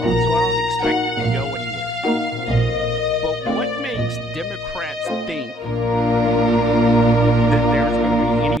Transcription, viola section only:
0.84 A#3 D#4
2.05 A#3 D#4
3.46 A3 C4
5.09 A3 C4
5.64 A#3 D4

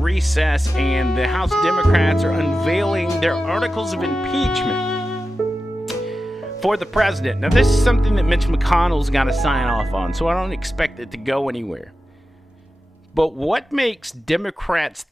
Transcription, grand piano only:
Already playing: A3 C#4 E4 F#4 G#4 C#5
1.84 A3 C#4 E4 G#4
3.96 C#4 F#4
5.39 A4
5.91 B4
6.43 C#5
6.96 E5
7.46 F#2 F#3
7.53 A3 E4
7.59 G#4
9.23 B4
9.30 E5
9.38 G#5
9.47 B5
9.57 E6
9.68 G#6
9.79 B6

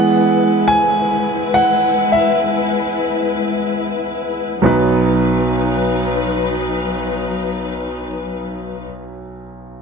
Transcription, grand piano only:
Already playing: E3 G#3 B3 F#5
0.68 G#5
1.54 F#5
2.12 E5
4.62 B1 F#3 B3 D#4 B4

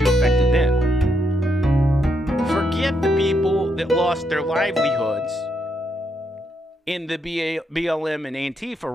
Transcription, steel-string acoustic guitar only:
Already playing: B2
0.05 B4
0.24 F#4
0.41 F#3
0.81 D#4
1.03 B2
1.42 D#4
1.63 C#3
2.03 D#3
2.29 G#2
2.38 B3
2.49 E4
3.03 G4
3.90 B4
4.56 E5
4.76 E5

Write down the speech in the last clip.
you affected them. Forget the people that lost their livelihoods in the BLM and Antifa